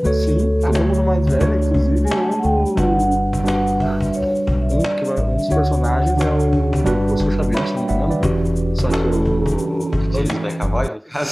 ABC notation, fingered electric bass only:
X:1
M:4/4
L:1/16
Q:"Swing 16ths" 1/4=88
K:Glyd
V:1 name="Fingered electric bass" clef=bass
D,,8 D,,2 C,,2 z2 D,, z | G,,,8 z2 B,,,2 z2 A,,, z | D,,8 G,,,2 F,,,2 z2 G,,, z | E,,,8 z2 G,,,2 z2 F,,, z |]